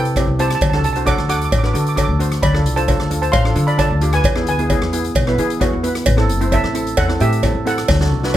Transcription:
Already playing: C3 B4 G5
0.05 closed hi-hat
0.16 C4 E4 G4, kick, cross-stick, closed hi-hat, cowbell
0.27 C2
0.39 C4 E4 G4 C5 A5, closed hi-hat
0.51 cross-stick, closed hi-hat
0.55 A5
0.61 D2, kick, closed hi-hat, cowbell
0.70 D4 A5, cross-stick
0.74 F#4 A4 A5
0.84 C2 A5, closed hi-hat
0.93 D4 F#4 C5 A5, closed hi-hat
1.05 D4 F#4 A4 F#5 D6, kick, closed hi-hat, cowbell
1.18 D2, cross-stick
1.29 D4 F#4 A4 F#5 D6, closed hi-hat
1.37 D6
1.42 D6, closed hi-hat
1.51 A1 D6, kick, closed hi-hat, cowbell
1.59 D6
1.63 D4 F#4 B4 D6, cross-stick
1.73 D3 D4 F#4 A4 D6, closed hi-hat
1.81 D6
1.87 D6, closed hi-hat
1.96 D4 F#4 A4 D6, kick, cross-stick, closed hi-hat, cowbell
2.03 D6
2.09 D2
2.19 D4 F#4 C5, closed hi-hat
2.32 cross-stick, closed hi-hat
2.43 D2 D5 B5, kick, closed hi-hat, cowbell
2.53 D4 F4 A4, cross-stick
2.65 C2, closed hi-hat
2.76 D4 F4 A4 C5 A5, closed hi-hat
2.88 D4 F4 A4, kick, closed hi-hat, cowbell
3.00 D2, cross-stick
3.11 D4 F4 A4, closed hi-hat
3.22 C5 A5, closed hi-hat
3.32 A1 F5 C6, kick, closed hi-hat, cowbell
3.45 D4 F4 A4, cross-stick
3.55 D3 D4 F4 A4, closed hi-hat
3.67 D5 B5, closed hi-hat
3.77 D4 F4 A4 D5 A5, kick, cross-stick, closed hi-hat, cowbell
3.90 D2
4.01 D4 F4 G4, closed hi-hat
4.13 B4 G#5, cross-stick, closed hi-hat
4.24 E2, kick, closed hi-hat, cowbell
4.36 B3 E4 G#4, cross-stick
4.47 D2 B4 G#5, closed hi-hat
4.59 B3 E4 G#4, closed hi-hat
4.70 B3 E4 G#4, kick, closed hi-hat, cowbell
4.81 E2, cross-stick
4.93 B3 E4 G#4, closed hi-hat
5.04 closed hi-hat
5.15 B1, kick, closed hi-hat, cowbell
5.27 B3 E4 B4, cross-stick
5.38 E3 B3 E4 G#4, closed hi-hat
5.50 closed hi-hat
5.60 B3 E4 F#4, kick, cross-stick, closed hi-hat, cowbell
5.73 E2
5.83 B3 E4 B4, closed hi-hat
5.95 cross-stick, closed hi-hat
6.06 A1, kick, closed hi-hat, cowbell
6.17 C4 E4 A4, cross-stick
6.29 F#1, closed hi-hat
6.41 C4 E4 C5, closed hi-hat
6.52 C4 E4 A4 E5, kick, closed hi-hat, cowbell
6.64 A1, cross-stick
6.74 C4 E4 A4, closed hi-hat
6.87 closed hi-hat
6.97 E2 A4 F#5, kick, closed hi-hat, cowbell
7.09 C4 E4 A4, cross-stick
7.20 A2 C4 E4 G4 A4 E5, closed hi-hat
7.33 closed hi-hat
7.43 C4 E4 A4, kick, cross-stick, closed hi-hat, cowbell
7.55 A1
7.65 C4 E4 A4 F#5, closed hi-hat
7.78 cross-stick, closed hi-hat
7.88 D2, kick, snare, cowbell
8.00 D4 F#4 A4, snare
8.12 C2
8.23 D4 F#4 B4, snare

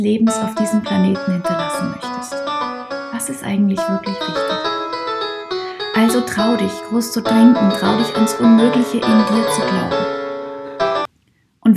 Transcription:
0.27 A3
0.57 E4
0.86 D4
1.15 C#4
1.45 E4
1.59 D4
1.74 C#4
2.03 B3
2.32 C#4
2.47 D4
2.61 B3
2.91 C#4
3.78 E4
4.06 B4
4.21 D#4
4.35 C#4 A4
4.49 D#4
4.65 E4 G#4
4.93 B4
5.07 A4
5.21 G#4
5.51 F#4
5.80 G#4
5.94 A4
6.09 F#4
6.38 E4 G#4
7.25 A2 C#4 A4
7.55 E3
7.70 G#4
7.85 D3 F#4
8.00 G#4
8.15 C#3 A4
8.44 E3
8.58 D3
8.73 C#3
9.02 B2 D4 B4
9.11 C#5
9.19 B4
9.27 C#5
9.32 C#3 B4
9.43 D3 C#5
9.51 B4
9.59 B2 C#5
9.68 B4
9.91 C#3 C#4 A4
10.80 E3 E4 G4
10.95 D4

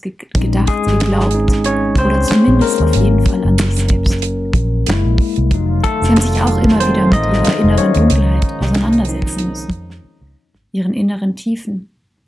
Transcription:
0.35 A#1 G#3 C4 C#4 D#4, kick, closed hi-hat
0.67 G#3 G#4, kick, closed hi-hat
0.86 G#1, snare
1.00 snare, clap, closed hi-hat
1.20 snare
1.31 G#3 C4, closed hi-hat
1.35 C#4 D#4
1.48 kick, snare
1.64 C#4 C#5, closed hi-hat
1.95 C#2 C5, kick, closed hi-hat
2.00 C4
2.28 muted fingered electric bass stroke, snare, clap, closed hi-hat
2.47 A#1
2.61 A#3 A#4, open hi-hat
2.78 D#2, closed hi-hat
2.93 G#1 F#3 A#3 C#4, closed hi-hat
3.26 kick, closed hi-hat
3.44 F#1
3.58 snare, clap, closed hi-hat
3.76 snare, closed hi-hat
3.88 kick, closed hi-hat
4.06 kick
4.10 snare
4.22 closed hi-hat
4.53 A#1, kick, closed hi-hat
4.86 F#1 G#3 A#3 E4, snare, clap, closed hi-hat
5.05 A#1
5.18 kick, open hi-hat
5.36 C2, closed hi-hat
5.51 F1 D#3 F#3 A3 D#4 F4, kick, closed hi-hat
5.84 A3 A4, kick, closed hi-hat
6.01 F1, snare
6.16 snare, clap, closed hi-hat
6.35 snare, closed hi-hat
6.47 closed hi-hat
6.64 kick, snare
6.80 C4 C5, closed hi-hat
7.12 A1 D#4 D#5, kick, closed hi-hat
7.33 snare
7.44 snare, clap, closed hi-hat
7.63 F1
7.77 C#4 C#5, closed hi-hat
7.94 D#2, closed hi-hat
8.08 C#2 D#3 F3 G#3 D#4, closed hi-hat
8.42 kick, closed hi-hat
8.60 C2, snare
8.74 snare, clap, closed hi-hat
8.93 closed hi-hat
9.05 F3 C4, closed hi-hat
9.09 D#4
9.22 kick, snare
9.38 closed hi-hat
9.70 F2, kick, closed hi-hat
9.90 snare
10.21 C#2
10.53 G#1, snare

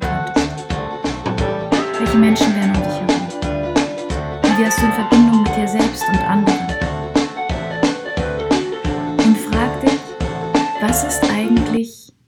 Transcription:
0.01 D2 D3 A3 C4 F#4 A4 F#5, kick, closed hi-hat
0.23 C4 F#4 A4, muted upright bass stroke
0.35 D2 A3 C4 F#4 A4, snare, closed hi-hat
0.56 C4 F#4 A4, muted upright bass stroke, closed hi-hat
0.69 C2 D3 A3 C4 F#4 A4, kick, closed hi-hat
0.90 C4 F#4 A4, muted upright bass stroke
1.03 B1 A3 C4 F#4 A4, snare
1.24 C4 F#4 A4, muted upright bass stroke, floor tom
1.37 A1 A2 E3 G3 C#4 G4 A4, kick, closed hi-hat
1.59 G3 C#4 G4 A4
1.71 G3 C#4 G4 A4 E5, snare, closed hi-hat
1.93 G3 C#4 G4 A4 E5, muted upright bass stroke, closed hi-hat
2.04 E1 A2 E3 G3 C#4 G4 A4 E5, kick, closed hi-hat
2.27 G3 C#4 G4 A4 E5 G5
2.39 G3 C#4 G4 A4 E5 G5, snare, closed hi-hat
2.60 G3 C#4 G4 A4 E5 G5, muted upright bass stroke, closed hi-hat
2.73 G1 G3 D4 F4 B4 G5, kick, closed hi-hat
2.95 D4 F4 B4
3.07 G3 D4 F4 B4, snare, closed hi-hat
3.28 D4 F4 B4, muted upright bass stroke, closed hi-hat
3.41 D2 G3 D4 F4 B4, kick, closed hi-hat
3.63 D4 F4 B4
3.75 G3 D4 F4 B4, snare, closed hi-hat
3.97 D4 F4 B4, muted upright bass stroke, closed hi-hat
4.08 D2 D3 A3 C4 F#4 A4, kick, closed hi-hat
4.31 C4 F#4 A4
4.42 A3 C4 F#4 A4 C5 A5, snare, closed hi-hat
4.64 C4 F#4 A4 C5 A5, muted upright bass stroke, closed hi-hat
4.76 A1 D3 A3 C4 F#4 A4 C5 A5, kick, closed hi-hat
4.98 C4 F#4 A4 A5 C6, muted upright bass stroke
5.10 D2 A3 C4 F#4 A4 A5 C6, snare, closed hi-hat
5.32 C4 F#4 A4 A5 C6, muted upright bass stroke, closed hi-hat
5.45 C2 D3 A3 C4 F#4 A4 F#5, kick, closed hi-hat
5.66 C4 F#4 A4, muted upright bass stroke
5.79 B1 A3 C4 F#4 A4, snare, closed hi-hat
6.01 C4 F#4 A4 A5, muted upright bass stroke, closed hi-hat
6.14 A1 A2 E3 G3 C#4 E4 A4, kick, closed hi-hat
6.34 G3 C#4 E4 A4
6.47 G3 C#4 E4 A4 F#5, snare, closed hi-hat
6.68 G3 C#4 E4 A4 D5, muted upright bass stroke, kick, closed hi-hat
6.80 D2 D3 A3 C4 F#4 A4, kick, open hi-hat
7.02 C4 F#4 A4
7.14 A3 C4 F#4 A4, snare, open hi-hat
7.35 C4 F#4 A4 F#5, muted upright bass stroke
7.49 A1 D3 A3 C4 F#4 A4 E5, kick, open hi-hat
7.70 C4 F#4 A4 D5
7.83 A3 C4 F#4 A4 B4, snare, open hi-hat
8.04 C4 F#4 A4 D5, muted upright bass stroke
8.16 D2 D3 A3 C4 F#4 A4 B4, kick, open hi-hat
8.37 C4 F#4 A4
8.50 A3 C4 F#4 A4, snare, open hi-hat
8.72 C4 F#4 A4, muted upright bass stroke
8.84 A1 D3 A3 C4 D4 F#4 A4, kick, open hi-hat
9.05 C4 F#4 A4
9.17 A3 C4 F#4 A4, snare, open hi-hat
9.38 C4 F#4 A4, muted upright bass stroke
9.52 D2 D3 A3 C4 F#4 A4, kick, open hi-hat
9.73 C4 F#4 A4
9.86 A3 C4 F#4 A4, snare, open hi-hat
10.07 C4 F#4 A4, muted upright bass stroke
10.20 A1 D3 A3 C4 F#4 A4, kick, open hi-hat
10.41 C4 F#4 A4
10.54 C4 F#4 A4 A5, snare, open hi-hat
10.74 C4 F#4 A4 D5, muted upright bass stroke
10.87 D2 D3 A3 C4 F#4 A4 F5, kick, open hi-hat
11.08 C4 F#4 A4 D5
11.21 A3 F#4 A4 C5, snare, open hi-hat
11.43 C4 F4 F#4 A4, muted upright bass stroke
11.56 A1 D3 A3 C4 D4 F#4 A4, kick, open hi-hat

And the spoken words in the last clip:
könntest? Welche Menschen wären um dich herum? Wie wärst du in Verbindung mit dir selbst und anderen? Und frag dich, was ist eigentlich